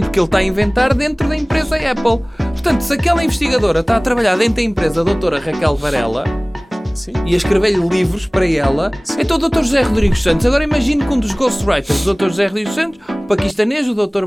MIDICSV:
0, 0, Header, 1, 5, 480
1, 0, Start_track
1, 0, Tempo, 594059
1, 1217, Time_signature, 4, 2, 24, 8
1, 10914, End_track
2, 0, Start_track
2, 0, Title_t, "Marimba"
2, 0, Program_c, 0, 12
2, 10826, Note_on_c, 0, 74, 102
2, 10914, Note_off_c, 0, 74, 0
2, 10914, End_track
3, 0, Start_track
3, 0, Title_t, "Synth pluck"
3, 0, Program_c, 1, 84
3, 14, Note_on_c, 1, 57, 79
3, 16, Note_on_c, 1, 59, 71
3, 18, Note_on_c, 1, 62, 71
3, 19, Note_on_c, 1, 64, 88
3, 202, Note_off_c, 1, 57, 0
3, 202, Note_off_c, 1, 59, 0
3, 204, Note_off_c, 1, 62, 0
3, 204, Note_off_c, 1, 64, 0
3, 255, Note_on_c, 1, 57, 97
3, 257, Note_on_c, 1, 59, 86
3, 258, Note_on_c, 1, 62, 84
3, 260, Note_on_c, 1, 64, 104
3, 596, Note_off_c, 1, 57, 0
3, 597, Note_off_c, 1, 59, 0
3, 598, Note_off_c, 1, 62, 0
3, 599, Note_off_c, 1, 64, 0
3, 627, Note_on_c, 1, 57, 80
3, 629, Note_on_c, 1, 59, 72
3, 630, Note_on_c, 1, 62, 69
3, 632, Note_on_c, 1, 64, 84
3, 950, Note_off_c, 1, 57, 0
3, 951, Note_off_c, 1, 59, 0
3, 952, Note_off_c, 1, 62, 0
3, 953, Note_off_c, 1, 64, 0
3, 975, Note_on_c, 1, 55, 76
3, 976, Note_on_c, 1, 59, 74
3, 978, Note_on_c, 1, 61, 70
3, 980, Note_on_c, 1, 64, 84
3, 1199, Note_off_c, 1, 55, 0
3, 1199, Note_off_c, 1, 59, 0
3, 1200, Note_off_c, 1, 61, 0
3, 1201, Note_off_c, 1, 64, 0
3, 1214, Note_on_c, 1, 55, 92
3, 1216, Note_on_c, 1, 59, 83
3, 1217, Note_on_c, 1, 61, 84
3, 1219, Note_on_c, 1, 64, 96
3, 1556, Note_off_c, 1, 55, 0
3, 1557, Note_off_c, 1, 59, 0
3, 1558, Note_off_c, 1, 61, 0
3, 1558, Note_off_c, 1, 64, 0
3, 1588, Note_on_c, 1, 55, 72
3, 1589, Note_on_c, 1, 59, 70
3, 1591, Note_on_c, 1, 61, 66
3, 1593, Note_on_c, 1, 64, 83
3, 1762, Note_off_c, 1, 55, 0
3, 1763, Note_off_c, 1, 59, 0
3, 1764, Note_off_c, 1, 61, 0
3, 1765, Note_off_c, 1, 64, 0
3, 1935, Note_on_c, 1, 55, 78
3, 1936, Note_on_c, 1, 59, 68
3, 1939, Note_on_c, 1, 61, 73
3, 1940, Note_on_c, 1, 64, 88
3, 2122, Note_off_c, 1, 55, 0
3, 2123, Note_off_c, 1, 59, 0
3, 2124, Note_off_c, 1, 61, 0
3, 2125, Note_off_c, 1, 64, 0
3, 2174, Note_on_c, 1, 55, 97
3, 2176, Note_on_c, 1, 59, 87
3, 2177, Note_on_c, 1, 61, 85
3, 2179, Note_on_c, 1, 64, 105
3, 2516, Note_off_c, 1, 55, 0
3, 2517, Note_off_c, 1, 59, 0
3, 2517, Note_off_c, 1, 61, 0
3, 2518, Note_off_c, 1, 64, 0
3, 2546, Note_on_c, 1, 55, 77
3, 2549, Note_on_c, 1, 59, 71
3, 2550, Note_on_c, 1, 61, 72
3, 2552, Note_on_c, 1, 64, 86
3, 2722, Note_off_c, 1, 55, 0
3, 2723, Note_off_c, 1, 59, 0
3, 2723, Note_off_c, 1, 61, 0
3, 2724, Note_off_c, 1, 64, 0
3, 2787, Note_on_c, 1, 55, 73
3, 2789, Note_on_c, 1, 59, 69
3, 2791, Note_on_c, 1, 61, 71
3, 2793, Note_on_c, 1, 64, 80
3, 2962, Note_off_c, 1, 55, 0
3, 2963, Note_off_c, 1, 59, 0
3, 2964, Note_off_c, 1, 61, 0
3, 2965, Note_off_c, 1, 64, 0
3, 3134, Note_on_c, 1, 55, 90
3, 3137, Note_on_c, 1, 59, 83
3, 3137, Note_on_c, 1, 62, 82
3, 3139, Note_on_c, 1, 66, 101
3, 3476, Note_off_c, 1, 55, 0
3, 3477, Note_off_c, 1, 59, 0
3, 3477, Note_off_c, 1, 62, 0
3, 3479, Note_off_c, 1, 66, 0
3, 3506, Note_on_c, 1, 55, 70
3, 3507, Note_on_c, 1, 59, 65
3, 3509, Note_on_c, 1, 62, 68
3, 3511, Note_on_c, 1, 66, 79
3, 3681, Note_off_c, 1, 55, 0
3, 3682, Note_off_c, 1, 59, 0
3, 3683, Note_off_c, 1, 62, 0
3, 3684, Note_off_c, 1, 66, 0
3, 3854, Note_on_c, 1, 55, 74
3, 3857, Note_on_c, 1, 59, 71
3, 3858, Note_on_c, 1, 62, 71
3, 3859, Note_on_c, 1, 66, 86
3, 4041, Note_off_c, 1, 55, 0
3, 4043, Note_off_c, 1, 59, 0
3, 4043, Note_off_c, 1, 62, 0
3, 4044, Note_off_c, 1, 66, 0
3, 4093, Note_on_c, 1, 55, 96
3, 4094, Note_on_c, 1, 59, 89
3, 4096, Note_on_c, 1, 62, 84
3, 4097, Note_on_c, 1, 66, 102
3, 4435, Note_off_c, 1, 55, 0
3, 4436, Note_off_c, 1, 59, 0
3, 4437, Note_off_c, 1, 62, 0
3, 4437, Note_off_c, 1, 66, 0
3, 4464, Note_on_c, 1, 55, 76
3, 4465, Note_on_c, 1, 59, 71
3, 4467, Note_on_c, 1, 62, 71
3, 4469, Note_on_c, 1, 66, 82
3, 4788, Note_off_c, 1, 55, 0
3, 4789, Note_off_c, 1, 59, 0
3, 4790, Note_off_c, 1, 62, 0
3, 4791, Note_off_c, 1, 66, 0
3, 4811, Note_on_c, 1, 55, 75
3, 4813, Note_on_c, 1, 59, 73
3, 4815, Note_on_c, 1, 62, 68
3, 4816, Note_on_c, 1, 66, 87
3, 5037, Note_off_c, 1, 55, 0
3, 5037, Note_off_c, 1, 59, 0
3, 5039, Note_off_c, 1, 62, 0
3, 5039, Note_off_c, 1, 66, 0
3, 5051, Note_on_c, 1, 54, 92
3, 5052, Note_on_c, 1, 57, 81
3, 5055, Note_on_c, 1, 62, 86
3, 5057, Note_on_c, 1, 66, 101
3, 5394, Note_off_c, 1, 54, 0
3, 5395, Note_off_c, 1, 57, 0
3, 5396, Note_off_c, 1, 62, 0
3, 5397, Note_off_c, 1, 66, 0
3, 5424, Note_on_c, 1, 54, 75
3, 5426, Note_on_c, 1, 57, 66
3, 5428, Note_on_c, 1, 62, 67
3, 5429, Note_on_c, 1, 66, 79
3, 5600, Note_off_c, 1, 54, 0
3, 5602, Note_off_c, 1, 57, 0
3, 5602, Note_off_c, 1, 62, 0
3, 5603, Note_off_c, 1, 66, 0
3, 5774, Note_on_c, 1, 54, 76
3, 5775, Note_on_c, 1, 57, 75
3, 5776, Note_on_c, 1, 62, 69
3, 5778, Note_on_c, 1, 66, 85
3, 5961, Note_off_c, 1, 54, 0
3, 5962, Note_off_c, 1, 57, 0
3, 5963, Note_off_c, 1, 62, 0
3, 5963, Note_off_c, 1, 66, 0
3, 6012, Note_on_c, 1, 54, 91
3, 6014, Note_on_c, 1, 57, 85
3, 6016, Note_on_c, 1, 62, 86
3, 6018, Note_on_c, 1, 66, 107
3, 6355, Note_off_c, 1, 54, 0
3, 6356, Note_off_c, 1, 57, 0
3, 6357, Note_off_c, 1, 62, 0
3, 6358, Note_off_c, 1, 66, 0
3, 6386, Note_on_c, 1, 54, 78
3, 6388, Note_on_c, 1, 57, 69
3, 6389, Note_on_c, 1, 62, 72
3, 6391, Note_on_c, 1, 66, 88
3, 6710, Note_off_c, 1, 54, 0
3, 6710, Note_off_c, 1, 57, 0
3, 6711, Note_off_c, 1, 62, 0
3, 6712, Note_off_c, 1, 66, 0
3, 6733, Note_on_c, 1, 54, 77
3, 6735, Note_on_c, 1, 57, 69
3, 6737, Note_on_c, 1, 62, 69
3, 6738, Note_on_c, 1, 66, 86
3, 6958, Note_off_c, 1, 54, 0
3, 6959, Note_off_c, 1, 57, 0
3, 6960, Note_off_c, 1, 62, 0
3, 6960, Note_off_c, 1, 66, 0
3, 6973, Note_on_c, 1, 57, 90
3, 6974, Note_on_c, 1, 59, 82
3, 6976, Note_on_c, 1, 62, 88
3, 6978, Note_on_c, 1, 64, 97
3, 7315, Note_off_c, 1, 57, 0
3, 7316, Note_off_c, 1, 59, 0
3, 7317, Note_off_c, 1, 62, 0
3, 7318, Note_off_c, 1, 64, 0
3, 7345, Note_on_c, 1, 57, 71
3, 7347, Note_on_c, 1, 59, 66
3, 7349, Note_on_c, 1, 62, 66
3, 7350, Note_on_c, 1, 64, 84
3, 7521, Note_off_c, 1, 57, 0
3, 7522, Note_off_c, 1, 59, 0
3, 7523, Note_off_c, 1, 62, 0
3, 7524, Note_off_c, 1, 64, 0
3, 7694, Note_on_c, 1, 57, 78
3, 7695, Note_on_c, 1, 59, 71
3, 7697, Note_on_c, 1, 62, 75
3, 7698, Note_on_c, 1, 64, 88
3, 7881, Note_off_c, 1, 57, 0
3, 7882, Note_off_c, 1, 59, 0
3, 7883, Note_off_c, 1, 62, 0
3, 7883, Note_off_c, 1, 64, 0
3, 7934, Note_on_c, 1, 57, 98
3, 7936, Note_on_c, 1, 59, 85
3, 7937, Note_on_c, 1, 62, 86
3, 7939, Note_on_c, 1, 64, 105
3, 8276, Note_off_c, 1, 57, 0
3, 8277, Note_off_c, 1, 59, 0
3, 8277, Note_off_c, 1, 62, 0
3, 8278, Note_off_c, 1, 64, 0
3, 8307, Note_on_c, 1, 57, 79
3, 8308, Note_on_c, 1, 59, 70
3, 8310, Note_on_c, 1, 62, 71
3, 8311, Note_on_c, 1, 64, 85
3, 8630, Note_off_c, 1, 57, 0
3, 8631, Note_off_c, 1, 59, 0
3, 8632, Note_off_c, 1, 62, 0
3, 8632, Note_off_c, 1, 64, 0
3, 8655, Note_on_c, 1, 55, 74
3, 8657, Note_on_c, 1, 59, 71
3, 8658, Note_on_c, 1, 61, 74
3, 8660, Note_on_c, 1, 64, 86
3, 8879, Note_off_c, 1, 55, 0
3, 8879, Note_off_c, 1, 59, 0
3, 8880, Note_off_c, 1, 61, 0
3, 8881, Note_off_c, 1, 64, 0
3, 8895, Note_on_c, 1, 55, 90
3, 8896, Note_on_c, 1, 59, 85
3, 8897, Note_on_c, 1, 61, 86
3, 8899, Note_on_c, 1, 64, 97
3, 9236, Note_off_c, 1, 55, 0
3, 9237, Note_off_c, 1, 59, 0
3, 9237, Note_off_c, 1, 61, 0
3, 9238, Note_off_c, 1, 64, 0
3, 9266, Note_on_c, 1, 55, 75
3, 9267, Note_on_c, 1, 59, 66
3, 9269, Note_on_c, 1, 61, 69
3, 9270, Note_on_c, 1, 64, 81
3, 9441, Note_off_c, 1, 55, 0
3, 9442, Note_off_c, 1, 59, 0
3, 9443, Note_off_c, 1, 61, 0
3, 9444, Note_off_c, 1, 64, 0
3, 9613, Note_on_c, 1, 55, 79
3, 9614, Note_on_c, 1, 59, 72
3, 9616, Note_on_c, 1, 61, 73
3, 9617, Note_on_c, 1, 64, 84
3, 9801, Note_off_c, 1, 55, 0
3, 9802, Note_off_c, 1, 59, 0
3, 9802, Note_off_c, 1, 61, 0
3, 9803, Note_off_c, 1, 64, 0
3, 9854, Note_on_c, 1, 55, 94
3, 9856, Note_on_c, 1, 59, 87
3, 9857, Note_on_c, 1, 61, 84
3, 9858, Note_on_c, 1, 64, 99
3, 10196, Note_off_c, 1, 55, 0
3, 10196, Note_off_c, 1, 59, 0
3, 10197, Note_off_c, 1, 61, 0
3, 10198, Note_off_c, 1, 64, 0
3, 10226, Note_on_c, 1, 55, 78
3, 10228, Note_on_c, 1, 59, 72
3, 10230, Note_on_c, 1, 61, 70
3, 10231, Note_on_c, 1, 64, 87
3, 10550, Note_off_c, 1, 55, 0
3, 10550, Note_off_c, 1, 59, 0
3, 10551, Note_off_c, 1, 61, 0
3, 10552, Note_off_c, 1, 64, 0
3, 10574, Note_on_c, 1, 55, 77
3, 10576, Note_on_c, 1, 59, 72
3, 10577, Note_on_c, 1, 61, 74
3, 10579, Note_on_c, 1, 64, 84
3, 10798, Note_off_c, 1, 55, 0
3, 10799, Note_off_c, 1, 59, 0
3, 10800, Note_off_c, 1, 61, 0
3, 10801, Note_off_c, 1, 64, 0
3, 10813, Note_on_c, 1, 55, 90
3, 10814, Note_on_c, 1, 59, 82
3, 10816, Note_on_c, 1, 62, 84
3, 10818, Note_on_c, 1, 66, 100
3, 10914, Note_off_c, 1, 55, 0
3, 10914, Note_off_c, 1, 59, 0
3, 10914, Note_off_c, 1, 62, 0
3, 10914, Note_off_c, 1, 66, 0
3, 10914, End_track
4, 0, Start_track
4, 0, Title_t, "808-style bass"
4, 0, Program_c, 2, 38
4, 17, Note_on_c, 2, 28, 91
4, 382, Note_off_c, 2, 28, 0
4, 498, Note_on_c, 2, 33, 88
4, 680, Note_off_c, 2, 33, 0
4, 738, Note_on_c, 2, 31, 91
4, 920, Note_off_c, 2, 31, 0
4, 977, Note_on_c, 2, 33, 98
4, 1159, Note_off_c, 2, 33, 0
4, 1217, Note_on_c, 2, 33, 101
4, 1500, Note_off_c, 2, 33, 0
4, 1936, Note_on_c, 2, 35, 97
4, 2301, Note_off_c, 2, 35, 0
4, 2416, Note_on_c, 2, 37, 92
4, 2599, Note_off_c, 2, 37, 0
4, 2657, Note_on_c, 2, 35, 95
4, 2839, Note_off_c, 2, 35, 0
4, 2898, Note_on_c, 2, 33, 81
4, 3080, Note_off_c, 2, 33, 0
4, 3137, Note_on_c, 2, 28, 110
4, 3419, Note_off_c, 2, 28, 0
4, 3855, Note_on_c, 2, 26, 93
4, 4336, Note_on_c, 2, 31, 94
4, 4349, Note_off_c, 2, 26, 0
4, 4519, Note_off_c, 2, 31, 0
4, 4577, Note_on_c, 2, 28, 95
4, 4817, Note_on_c, 2, 31, 94
4, 4829, Note_off_c, 2, 28, 0
4, 4999, Note_off_c, 2, 31, 0
4, 5057, Note_on_c, 2, 30, 97
4, 5339, Note_off_c, 2, 30, 0
4, 5775, Note_on_c, 2, 33, 87
4, 6257, Note_on_c, 2, 35, 96
4, 6269, Note_off_c, 2, 33, 0
4, 6439, Note_off_c, 2, 35, 0
4, 6497, Note_on_c, 2, 33, 94
4, 6679, Note_off_c, 2, 33, 0
4, 6737, Note_on_c, 2, 30, 93
4, 6919, Note_off_c, 2, 30, 0
4, 6977, Note_on_c, 2, 31, 106
4, 7259, Note_off_c, 2, 31, 0
4, 7696, Note_on_c, 2, 28, 96
4, 8061, Note_off_c, 2, 28, 0
4, 8177, Note_on_c, 2, 33, 88
4, 8359, Note_off_c, 2, 33, 0
4, 8417, Note_on_c, 2, 31, 93
4, 8599, Note_off_c, 2, 31, 0
4, 8656, Note_on_c, 2, 33, 107
4, 8839, Note_off_c, 2, 33, 0
4, 8896, Note_on_c, 2, 33, 103
4, 9179, Note_off_c, 2, 33, 0
4, 9616, Note_on_c, 2, 35, 96
4, 9799, Note_off_c, 2, 35, 0
4, 10816, Note_on_c, 2, 28, 113
4, 10914, Note_off_c, 2, 28, 0
4, 10914, End_track
5, 0, Start_track
5, 0, Title_t, "Drums"
5, 18, Note_on_c, 9, 82, 55
5, 99, Note_off_c, 9, 82, 0
5, 151, Note_on_c, 9, 82, 82
5, 232, Note_off_c, 9, 82, 0
5, 256, Note_on_c, 9, 36, 104
5, 260, Note_on_c, 9, 82, 83
5, 263, Note_on_c, 9, 37, 95
5, 337, Note_off_c, 9, 36, 0
5, 341, Note_off_c, 9, 82, 0
5, 344, Note_off_c, 9, 37, 0
5, 498, Note_on_c, 9, 82, 47
5, 499, Note_on_c, 9, 37, 90
5, 579, Note_off_c, 9, 82, 0
5, 580, Note_off_c, 9, 37, 0
5, 635, Note_on_c, 9, 82, 69
5, 716, Note_off_c, 9, 82, 0
5, 732, Note_on_c, 9, 82, 73
5, 738, Note_on_c, 9, 36, 87
5, 812, Note_off_c, 9, 82, 0
5, 819, Note_off_c, 9, 36, 0
5, 977, Note_on_c, 9, 37, 87
5, 983, Note_on_c, 9, 82, 46
5, 1058, Note_off_c, 9, 37, 0
5, 1063, Note_off_c, 9, 82, 0
5, 1112, Note_on_c, 9, 82, 78
5, 1192, Note_off_c, 9, 82, 0
5, 1216, Note_on_c, 9, 37, 103
5, 1216, Note_on_c, 9, 82, 66
5, 1217, Note_on_c, 9, 36, 113
5, 1296, Note_off_c, 9, 37, 0
5, 1297, Note_off_c, 9, 82, 0
5, 1298, Note_off_c, 9, 36, 0
5, 1452, Note_on_c, 9, 37, 86
5, 1462, Note_on_c, 9, 82, 49
5, 1533, Note_off_c, 9, 37, 0
5, 1543, Note_off_c, 9, 82, 0
5, 1588, Note_on_c, 9, 82, 70
5, 1669, Note_off_c, 9, 82, 0
5, 1696, Note_on_c, 9, 36, 93
5, 1696, Note_on_c, 9, 82, 68
5, 1777, Note_off_c, 9, 36, 0
5, 1777, Note_off_c, 9, 82, 0
5, 1937, Note_on_c, 9, 82, 54
5, 2018, Note_off_c, 9, 82, 0
5, 2070, Note_on_c, 9, 82, 83
5, 2151, Note_off_c, 9, 82, 0
5, 2175, Note_on_c, 9, 36, 103
5, 2179, Note_on_c, 9, 82, 80
5, 2182, Note_on_c, 9, 37, 93
5, 2256, Note_off_c, 9, 36, 0
5, 2260, Note_off_c, 9, 82, 0
5, 2263, Note_off_c, 9, 37, 0
5, 2417, Note_on_c, 9, 82, 48
5, 2418, Note_on_c, 9, 37, 92
5, 2498, Note_off_c, 9, 82, 0
5, 2499, Note_off_c, 9, 37, 0
5, 2554, Note_on_c, 9, 82, 65
5, 2635, Note_off_c, 9, 82, 0
5, 2651, Note_on_c, 9, 82, 76
5, 2657, Note_on_c, 9, 36, 83
5, 2659, Note_on_c, 9, 37, 87
5, 2732, Note_off_c, 9, 82, 0
5, 2738, Note_off_c, 9, 36, 0
5, 2740, Note_off_c, 9, 37, 0
5, 2896, Note_on_c, 9, 37, 88
5, 2898, Note_on_c, 9, 36, 89
5, 2902, Note_on_c, 9, 82, 50
5, 2977, Note_off_c, 9, 37, 0
5, 2979, Note_off_c, 9, 36, 0
5, 2983, Note_off_c, 9, 82, 0
5, 3031, Note_on_c, 9, 82, 78
5, 3112, Note_off_c, 9, 82, 0
5, 3135, Note_on_c, 9, 37, 101
5, 3136, Note_on_c, 9, 82, 69
5, 3137, Note_on_c, 9, 36, 116
5, 3216, Note_off_c, 9, 37, 0
5, 3217, Note_off_c, 9, 36, 0
5, 3217, Note_off_c, 9, 82, 0
5, 3373, Note_on_c, 9, 37, 88
5, 3382, Note_on_c, 9, 82, 48
5, 3453, Note_off_c, 9, 37, 0
5, 3463, Note_off_c, 9, 82, 0
5, 3508, Note_on_c, 9, 82, 72
5, 3589, Note_off_c, 9, 82, 0
5, 3615, Note_on_c, 9, 36, 94
5, 3616, Note_on_c, 9, 82, 70
5, 3696, Note_off_c, 9, 36, 0
5, 3697, Note_off_c, 9, 82, 0
5, 3857, Note_on_c, 9, 82, 53
5, 3938, Note_off_c, 9, 82, 0
5, 3990, Note_on_c, 9, 82, 82
5, 4071, Note_off_c, 9, 82, 0
5, 4095, Note_on_c, 9, 36, 111
5, 4099, Note_on_c, 9, 82, 80
5, 4102, Note_on_c, 9, 37, 92
5, 4176, Note_off_c, 9, 36, 0
5, 4180, Note_off_c, 9, 82, 0
5, 4183, Note_off_c, 9, 37, 0
5, 4337, Note_on_c, 9, 82, 48
5, 4338, Note_on_c, 9, 37, 87
5, 4418, Note_off_c, 9, 82, 0
5, 4419, Note_off_c, 9, 37, 0
5, 4474, Note_on_c, 9, 82, 70
5, 4555, Note_off_c, 9, 82, 0
5, 4571, Note_on_c, 9, 82, 74
5, 4577, Note_on_c, 9, 36, 84
5, 4652, Note_off_c, 9, 82, 0
5, 4658, Note_off_c, 9, 36, 0
5, 4817, Note_on_c, 9, 37, 88
5, 4823, Note_on_c, 9, 82, 47
5, 4898, Note_off_c, 9, 37, 0
5, 4903, Note_off_c, 9, 82, 0
5, 4951, Note_on_c, 9, 82, 80
5, 5032, Note_off_c, 9, 82, 0
5, 5055, Note_on_c, 9, 37, 103
5, 5056, Note_on_c, 9, 82, 66
5, 5057, Note_on_c, 9, 36, 118
5, 5136, Note_off_c, 9, 37, 0
5, 5137, Note_off_c, 9, 36, 0
5, 5137, Note_off_c, 9, 82, 0
5, 5293, Note_on_c, 9, 37, 87
5, 5302, Note_on_c, 9, 82, 48
5, 5374, Note_off_c, 9, 37, 0
5, 5383, Note_off_c, 9, 82, 0
5, 5428, Note_on_c, 9, 82, 70
5, 5509, Note_off_c, 9, 82, 0
5, 5536, Note_on_c, 9, 36, 94
5, 5536, Note_on_c, 9, 82, 69
5, 5616, Note_off_c, 9, 36, 0
5, 5617, Note_off_c, 9, 82, 0
5, 5777, Note_on_c, 9, 82, 56
5, 5858, Note_off_c, 9, 82, 0
5, 5910, Note_on_c, 9, 82, 85
5, 5991, Note_off_c, 9, 82, 0
5, 6015, Note_on_c, 9, 36, 105
5, 6020, Note_on_c, 9, 82, 78
5, 6023, Note_on_c, 9, 37, 94
5, 6096, Note_off_c, 9, 36, 0
5, 6101, Note_off_c, 9, 82, 0
5, 6104, Note_off_c, 9, 37, 0
5, 6257, Note_on_c, 9, 82, 49
5, 6259, Note_on_c, 9, 37, 86
5, 6338, Note_off_c, 9, 82, 0
5, 6339, Note_off_c, 9, 37, 0
5, 6395, Note_on_c, 9, 82, 70
5, 6475, Note_off_c, 9, 82, 0
5, 6491, Note_on_c, 9, 82, 73
5, 6497, Note_on_c, 9, 36, 86
5, 6572, Note_off_c, 9, 82, 0
5, 6578, Note_off_c, 9, 36, 0
5, 6737, Note_on_c, 9, 37, 88
5, 6743, Note_on_c, 9, 82, 47
5, 6818, Note_off_c, 9, 37, 0
5, 6824, Note_off_c, 9, 82, 0
5, 6872, Note_on_c, 9, 82, 78
5, 6953, Note_off_c, 9, 82, 0
5, 6976, Note_on_c, 9, 37, 100
5, 6977, Note_on_c, 9, 36, 115
5, 6977, Note_on_c, 9, 82, 67
5, 7057, Note_off_c, 9, 37, 0
5, 7058, Note_off_c, 9, 36, 0
5, 7058, Note_off_c, 9, 82, 0
5, 7214, Note_on_c, 9, 37, 86
5, 7223, Note_on_c, 9, 82, 47
5, 7295, Note_off_c, 9, 37, 0
5, 7304, Note_off_c, 9, 82, 0
5, 7349, Note_on_c, 9, 82, 71
5, 7430, Note_off_c, 9, 82, 0
5, 7456, Note_on_c, 9, 36, 91
5, 7457, Note_on_c, 9, 82, 72
5, 7537, Note_off_c, 9, 36, 0
5, 7538, Note_off_c, 9, 82, 0
5, 7697, Note_on_c, 9, 82, 53
5, 7778, Note_off_c, 9, 82, 0
5, 7829, Note_on_c, 9, 82, 86
5, 7910, Note_off_c, 9, 82, 0
5, 7935, Note_on_c, 9, 36, 110
5, 7939, Note_on_c, 9, 82, 78
5, 7942, Note_on_c, 9, 37, 93
5, 8016, Note_off_c, 9, 36, 0
5, 8020, Note_off_c, 9, 82, 0
5, 8023, Note_off_c, 9, 37, 0
5, 8177, Note_on_c, 9, 82, 47
5, 8178, Note_on_c, 9, 37, 89
5, 8257, Note_off_c, 9, 82, 0
5, 8259, Note_off_c, 9, 37, 0
5, 8314, Note_on_c, 9, 82, 71
5, 8394, Note_off_c, 9, 82, 0
5, 8410, Note_on_c, 9, 82, 72
5, 8417, Note_on_c, 9, 36, 82
5, 8491, Note_off_c, 9, 82, 0
5, 8498, Note_off_c, 9, 36, 0
5, 8655, Note_on_c, 9, 37, 91
5, 8661, Note_on_c, 9, 82, 46
5, 8736, Note_off_c, 9, 37, 0
5, 8742, Note_off_c, 9, 82, 0
5, 8790, Note_on_c, 9, 82, 79
5, 8871, Note_off_c, 9, 82, 0
5, 8895, Note_on_c, 9, 37, 104
5, 8896, Note_on_c, 9, 36, 117
5, 8896, Note_on_c, 9, 82, 70
5, 8976, Note_off_c, 9, 37, 0
5, 8976, Note_off_c, 9, 82, 0
5, 8977, Note_off_c, 9, 36, 0
5, 9132, Note_on_c, 9, 37, 88
5, 9141, Note_on_c, 9, 82, 47
5, 9213, Note_off_c, 9, 37, 0
5, 9222, Note_off_c, 9, 82, 0
5, 9268, Note_on_c, 9, 82, 75
5, 9349, Note_off_c, 9, 82, 0
5, 9375, Note_on_c, 9, 36, 95
5, 9376, Note_on_c, 9, 82, 72
5, 9456, Note_off_c, 9, 36, 0
5, 9457, Note_off_c, 9, 82, 0
5, 9616, Note_on_c, 9, 82, 53
5, 9697, Note_off_c, 9, 82, 0
5, 9749, Note_on_c, 9, 82, 84
5, 9830, Note_off_c, 9, 82, 0
5, 10815, Note_on_c, 9, 37, 101
5, 10816, Note_on_c, 9, 36, 116
5, 10816, Note_on_c, 9, 49, 91
5, 10816, Note_on_c, 9, 82, 70
5, 10822, Note_on_c, 9, 64, 77
5, 10896, Note_off_c, 9, 37, 0
5, 10897, Note_off_c, 9, 36, 0
5, 10897, Note_off_c, 9, 49, 0
5, 10897, Note_off_c, 9, 82, 0
5, 10903, Note_off_c, 9, 64, 0
5, 10914, End_track
0, 0, End_of_file